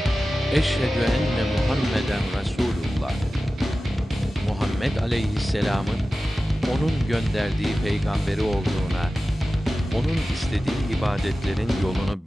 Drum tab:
CC |x---x---x---x---|----------------|----------------|----------------|
HH |----------------|o---o---o---o---|o---o---o---o---|o---o---o---o---|
SD |--------o-----oo|----o-------o---|----o-------o---|----o-------o---|
BD |o---o---o---o---|oooooooooooooooo|oooooooooooooooo|oooooooooooooooo|

CC |----------------|----------------|
HH |o---o---o---o---|o---o---o---o---|
SD |----o-------o---|----o-------o---|
BD |oooooooooooooooo|oooooooooooooooo|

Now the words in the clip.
Eşhedü enne Muhammeden Rasulullah. Muhammed aleyhisselam'ın onun gönderdiği peygamberi olduğuna, onun istediği ibadetlerin yolunu